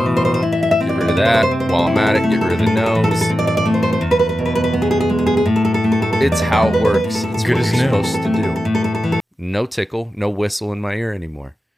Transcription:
0.00 1.11 A2 soft
0.06 1.16 E3 soft
0.17 0.24 C5 medium
0.25 0.33 C5 medium
0.34 0.42 C5 medium
0.42 1.16 E4 soft
0.52 0.61 E5 medium
0.63 0.70 E5 medium
0.71 0.79 E5 medium
0.80 1.16 C4 soft
0.89 0.98 D5 soft
1.01 1.07 D5 medium
1.08 1.16 D5 medium
1.17 2.55 C3 soft
1.25 1.33 C5 soft
1.34 1.41 C5 medium
1.43 1.51 C5 medium
1.51 2.59 C4 soft
1.60 1.68 C5 soft
1.69 1.78 C5 medium
1.79 1.87 C5 medium
1.87 2.59 E4 soft
1.96 2.05 A4 soft
2.07 2.14 A4 soft
2.15 2.23 A4 soft
2.24 2.59 A3 soft
2.32 2.40 A4 soft
2.41 2.49 A4 soft
2.50 2.59 A4 medium
2.59 3.98 A2 soft
2.66 2.76 A4 medium
2.77 2.85 A4 medium
2.86 2.95 A4 medium
2.95 4.02 E3 soft
3.04 3.10 A4 medium
3.11 3.20 A4 medium
3.21 3.30 A4 medium
3.30 4.02 C4 soft
3.39 3.46 D5 medium
3.47 3.56 D5 medium
3.57 3.66 D5 medium
3.65 4.02 A3 soft
3.74 3.81 C5 soft
3.83 3.91 C5 medium
3.93 4.02 C5 soft
4.01 5.41 E2 soft
4.11 4.18 B4 medium
4.19 4.28 B4 medium
4.29 4.38 B4 medium
4.39 5.45 B2 soft
4.46 4.54 B4 medium
4.55 4.63 B4 medium
4.64 4.73 B4 medium
4.73 5.45 B3 soft
4.82 4.90 G#4 medium
4.91 4.99 G#4 medium
5.00 5.09 G#4 medium
5.09 5.45 G#3 soft
5.19 5.25 G#4 soft
5.26 5.36 G#4 medium
5.37 5.46 G#4 medium
5.46 6.18 A2 medium
5.56 5.64 A4 soft
5.65 5.73 A4 medium
5.74 5.83 A4 medium
5.84 6.18 A3 soft
5.92 6.01 A4 medium
6.02 6.11 A4 medium
6.13 6.21 A4 medium
6.22 7.00 E2 soft
6.32 6.41 D5 medium
6.42 6.51 D5 medium
6.53 6.62 D5 medium
6.62 6.98 G#3 soft
6.74 6.82 B4 soft
6.85 6.93 B4 soft
6.94 7.03 B4 medium
7.04 8.62 A2 soft
7.15 7.22 A4 soft
7.24 7.33 A4 soft
7.34 7.43 A4 soft
7.45 8.66 E3 soft
7.55 7.62 A4 soft
7.63 7.72 A4 soft
7.73 7.83 A4 soft
7.84 8.65 C4 soft
7.93 8.02 A4 soft
8.04 8.13 A4 soft
8.14 8.24 A4 soft
8.25 8.64 A3 soft
8.34 8.42 A4 soft
8.43 8.54 A4 soft
8.56 8.65 A4 soft
8.65 9.20 A2 soft
8.75 8.83 A4 soft
8.84 8.93 A4 soft
8.95 9.03 A4 soft
9.04 9.20 E3 soft
9.12 9.20 A4 soft

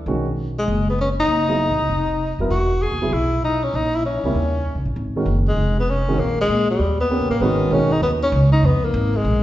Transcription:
0.06 0.64 B1 medium
0.06 0.24 D#3 soft
0.06 0.25 G#3 soft
0.06 0.25 C#4 soft
0.06 0.25 F#4 medium
0.59 0.86 G#3 medium
0.68 1.26 F#1 medium
0.90 0.99 B3 medium
1.01 1.09 C#4 medium
1.20 2.37 D#4 medium
1.28 1.66 F#1 medium
1.49 1.59 F#3 soft
1.49 1.59 B3 soft
1.49 1.59 E4 soft
1.49 1.59 G#4 medium
1.69 1.79 A1 medium
1.79 1.89 C2 medium
1.89 2.36 F1 medium
2.39 2.50 F1 medium
2.39 2.50 F#3 medium
2.39 2.50 B3 soft
2.39 2.51 E4 soft
2.39 2.51 A#4 medium
2.50 2.89 E1 medium
2.50 2.84 F#4 medium
2.83 3.15 G#4 medium
2.92 3.01 F#1 medium
3.01 3.11 F1 medium
3.01 3.11 F#3 medium
3.01 3.11 B3 soft
3.01 3.12 E4 soft
3.01 3.12 G#4 medium
3.12 3.70 B1 medium
3.12 3.43 E4 medium
3.44 3.65 D#4 medium
3.63 3.77 C#4 medium
3.74 4.20 A#1 medium
3.74 3.97 D#4 medium
3.96 4.05 E4 medium
4.06 4.81 C#4 medium
4.23 4.34 C#2 medium
4.23 4.34 G3 medium
4.23 4.35 A#3 soft
4.23 4.35 C#4 soft
4.23 4.35 E4 medium
4.34 4.73 D#2 medium
4.75 4.85 C#2 medium
4.85 4.95 A1 medium
4.96 5.25 G#1 medium
5.16 5.26 D#3 medium
5.16 5.26 G#3 soft
5.16 5.26 C#4 soft
5.16 5.26 F#4 medium
5.26 5.55 F#1 medium
5.48 5.76 G#3 medium
5.56 6.15 F1 medium
5.79 5.91 B3 medium
5.90 6.21 C#4 medium
6.08 6.18 D#3 medium
6.08 6.18 G#3 soft
6.08 6.18 C#4 medium
6.08 6.18 F#4 medium
6.17 6.46 A#1 medium
6.17 6.38 A#3 medium
6.41 6.68 G#3 medium
6.48 6.77 A#2 medium
6.70 6.98 G3 medium
6.79 7.18 D#2 medium
7.01 7.29 B3 medium
7.11 7.41 A#3 medium
7.11 7.42 B3 medium
7.11 7.40 C#4 soft
7.11 7.42 G4 medium
7.20 7.29 C#2 medium
7.30 7.40 A1 medium
7.30 7.43 A#3 medium
7.40 7.70 G#1 medium
7.40 7.70 D#3 medium
7.40 7.70 G#3 medium
7.40 7.74 B3 medium
7.40 7.71 C#4 medium
7.40 7.71 F#4 medium
7.70 8.01 B1 medium
7.70 7.89 D#3 medium
7.70 7.89 G#3 medium
7.70 7.89 C#4 medium
7.70 7.94 C#4 medium
7.70 7.90 F#4 medium
7.92 8.02 D#4 medium
8.01 8.32 D#2 medium
8.01 8.11 B3 medium
8.23 8.51 C#4 medium
8.32 8.62 C#2 medium
8.52 8.67 D#4 medium
8.62 8.93 F2 medium
8.62 8.86 B3 medium
8.85 9.17 A#3 medium
8.94 9.24 G#1 loud
9.16 9.43 G#3 medium
9.24 9.43 A#1 medium

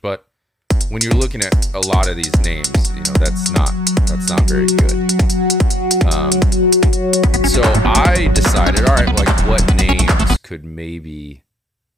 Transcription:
0.70 10.36 F#3 medium
0.70 10.36 F#4 medium
0.70 kick loud
0.70 closed hi-hat medium
0.81 closed hi-hat medium
1.01 closed hi-hat medium
1.11 kick loud
1.11 closed hi-hat medium
1.21 closed hi-hat medium
1.42 closed hi-hat medium
1.52 kick loud
1.52 closed hi-hat medium
1.62 closed hi-hat medium
1.83 closed hi-hat medium
1.93 kick loud
1.93 closed hi-hat medium
2.03 closed hi-hat medium
2.23 closed hi-hat medium
2.34 kick loud
2.34 closed hi-hat medium
2.44 closed hi-hat medium
2.64 closed hi-hat medium
2.74 kick loud
2.74 closed hi-hat medium
2.85 closed hi-hat medium
3.05 closed hi-hat medium
3.15 kick loud
3.15 closed hi-hat medium
3.25 closed hi-hat medium
3.46 closed hi-hat medium
3.56 kick loud
3.56 closed hi-hat medium
3.66 closed hi-hat medium
3.87 closed hi-hat medium
3.97 kick loud
3.97 closed hi-hat medium
4.07 closed hi-hat medium
4.28 closed hi-hat medium
4.38 kick loud
4.38 closed hi-hat medium
4.48 closed hi-hat medium
4.68 closed hi-hat medium
4.79 kick loud
4.79 closed hi-hat medium
4.89 closed hi-hat medium
5.09 closed hi-hat medium
5.19 kick loud
5.19 closed hi-hat medium
5.30 closed hi-hat medium
5.50 closed hi-hat medium
5.60 kick loud
5.60 closed hi-hat medium
5.70 closed hi-hat medium
5.91 closed hi-hat medium
6.01 kick loud
6.01 closed hi-hat medium
6.11 closed hi-hat medium
6.32 closed hi-hat medium
6.42 kick loud
6.42 closed hi-hat medium
6.52 closed hi-hat medium
6.72 closed hi-hat medium
6.83 kick loud
6.83 closed hi-hat medium
6.93 closed hi-hat medium
7.13 closed hi-hat medium
7.23 7.27 B3 medium
7.23 kick loud
7.23 closed hi-hat medium
7.34 7.41 A1 medium
7.34 7.36 B3 medium
7.34 closed hi-hat medium
7.44 7.51 A1 loud
7.44 7.48 C#4 loud
7.54 7.61 A1 medium
7.54 7.56 A3 medium
7.54 closed hi-hat medium
7.64 kick loud
7.64 clap loud
7.64 closed hi-hat medium
7.75 7.82 A2 medium
7.75 7.78 A3 medium
7.75 closed hi-hat medium
7.85 7.92 A1 loud
7.85 7.89 B3 medium
7.95 8.02 A1 medium
7.95 7.99 A3 medium
7.95 closed hi-hat medium
8.05 8.09 A3 medium
8.05 kick loud
8.05 closed hi-hat medium
8.15 8.22 A1 medium
8.15 closed hi-hat medium
8.26 8.33 A1 loud
8.36 8.43 A1 medium
8.36 closed hi-hat medium
8.46 8.50 B3 medium
8.46 kick loud
8.46 clap loud
8.46 closed hi-hat medium
8.56 8.63 B1 medium
8.56 8.59 B3 medium
8.56 closed hi-hat medium
8.66 8.73 B1 loud
8.66 8.70 C#4 loud
8.77 8.84 B1 medium
8.77 8.79 A3 medium
8.77 closed hi-hat medium
8.87 kick loud
8.87 closed hi-hat medium
8.97 9.04 C#2 medium
8.97 9.01 A3 medium
8.97 closed hi-hat medium
9.07 9.14 C#2 loud
9.07 9.11 B3 medium
9.17 9.24 C#2 medium
9.17 9.21 A3 medium
9.17 closed hi-hat medium
9.28 9.31 A3 medium
9.28 kick loud
9.28 clap loud
9.28 closed hi-hat medium
9.38 9.45 E1 medium
9.38 closed hi-hat medium
9.48 9.55 E1 loud
9.58 9.65 E1 medium
9.58 closed hi-hat medium
9.68 9.72 B3 medium
9.68 kick loud
9.68 closed hi-hat medium
9.79 9.86 B1 medium
9.79 9.81 B3 medium
9.79 closed hi-hat medium
9.89 9.96 B1 loud
9.89 9.93 C#4 loud
9.99 10.06 B1 medium
9.99 10.01 A3 medium
9.99 closed hi-hat medium
10.09 kick loud
10.09 clap loud
10.09 closed hi-hat medium
10.19 10.26 A1 medium
10.19 10.23 A3 medium
10.19 closed hi-hat medium
10.30 10.36 A1 loud
10.30 10.34 B3 medium

